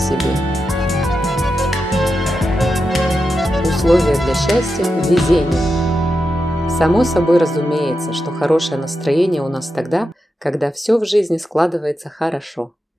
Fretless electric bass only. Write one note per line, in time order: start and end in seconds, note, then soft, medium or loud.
0.20 0.61 C#2 medium
0.69 1.13 F#1 medium
1.38 1.82 F#1 medium
1.91 2.34 F#1 medium
2.41 2.85 F#1 loud
2.95 3.37 C#2 medium
3.45 4.14 F#1 medium
4.14 4.67 C#2 medium
4.67 4.78 F#1 medium
5.17 5.38 E1 medium
5.51 7.20 E1 medium